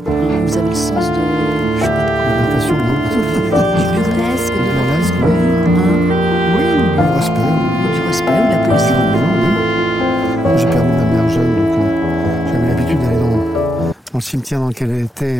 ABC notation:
X:1
M:4/4
L:1/16
Q:1/4=69
K:Dm
V:1 name="Cello"
D2 E2 F4 G4 F4 | G2 F6 E2 D2 G4 | F8 G2 F6 | E12- E2 z2 |]
V:2 name="Felt piano"
A4 f4 e8 | d8 B8 | f6 e2 d6 c2 | ^c12- c2 d2 |]
V:3 name="Felt piano"
D,, A,, A, D F D A, A,, D,, A, A,, D F D A, A,, | B,,, F,, B, F B, F B, F,, B,,, B, F,, F B, F B, F,, | A,,, A,, C F A F C A,, A,,, C A,, F A F C A,, | A,,, E,, ^C E A E C E,, A,,, C E,, E A E ^C, E,, |]